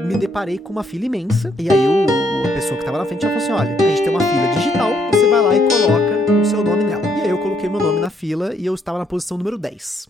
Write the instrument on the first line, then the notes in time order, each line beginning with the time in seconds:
steel-string acoustic guitar
Already playing: A#3 D#4
0.14 A#3
1.30 A#2
1.70 G4
2.08 A#4
2.44 F3 D4
3.22 D4
3.58 A#2
3.79 G4
4.20 F4
4.37 D4
4.56 F4
4.74 F3 D4
5.13 G#4
5.50 C4
5.70 D4
5.88 A#2 D4
6.27 G#3
6.66 D4
7.03 F3 D4
7.80 G#4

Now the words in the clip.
me deparei com uma fila imensa. E aí, o, a pessoa que tava na frente ela falou assim: olha, a gente tem uma fila digital, você vai lá e coloca o seu nome nela. E aí eu coloquei meu nome na fila e eu estava na posição número 10.